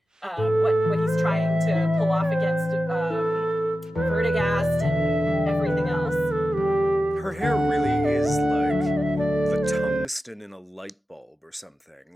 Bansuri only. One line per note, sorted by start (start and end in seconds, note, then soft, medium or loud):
0.37 1.09 A4 medium
1.08 1.32 C5 soft
1.31 2.00 E5 medium
1.98 2.20 D5 medium
2.21 2.89 C5 medium
2.87 3.12 B4 medium
3.11 3.74 A4 medium
3.95 4.03 B4 medium
4.02 4.10 C5 medium
4.09 4.61 B4 medium
4.59 4.82 D5 medium
4.81 5.48 E5 medium
5.46 5.68 D5 medium
5.66 5.86 B4 medium
5.84 5.90 C5 soft
5.89 6.07 B4 medium
6.06 6.10 A4 soft
6.06 6.33 B4 medium
6.32 6.55 A4 medium
6.53 7.18 G4 medium
7.41 8.06 F#5 medium
8.05 8.28 D5 medium
8.26 8.72 F#5 medium
8.70 8.83 E5 medium
8.81 8.88 F#5 soft
8.86 8.99 E5 medium
8.97 9.04 D5 soft
9.02 9.17 E5 medium
9.18 9.65 D5 medium
9.63 10.05 C5 medium